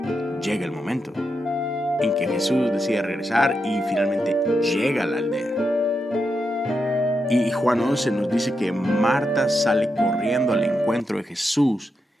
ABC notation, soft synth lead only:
X:1
M:4/4
L:1/16
Q:1/4=109
K:Bb
V:1 name="Soft synth lead"
z8 z2 f4 d2 | c d6 z f g f2 d4 | B2 A2 B2 c2 d4 f4 | e4 d4 c6 z2 |
c2 d4 d2 f2 e2 d2 d2 |]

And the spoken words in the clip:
llega el momento en que Jesús decide regresar y finalmente llega a la aldea. Y Juan 11 nos dice que Marta sale corriendo al encuentro de Jesús